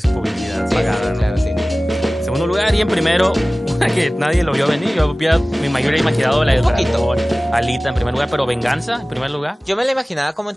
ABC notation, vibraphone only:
X:1
M:4/4
L:1/8
Q:"Swing 16ths" 1/4=91
K:Ebm
V:1 name="Vibraphone"
z2 B e e d z B- | B4- B z3 | z2 B e e d f g- | g4- g z3 |]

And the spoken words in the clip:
su publicidad sí, sí, pagada. sí, ¿no? claro, sí, sí, sí. Segundo lugar, y en primero, una que nadie lo vio venir. Yo hubiera, mi mayoría imaginado la del dragón, Alita en primer lugar, pero Venganza en primer lugar. Yo me la imaginaba como en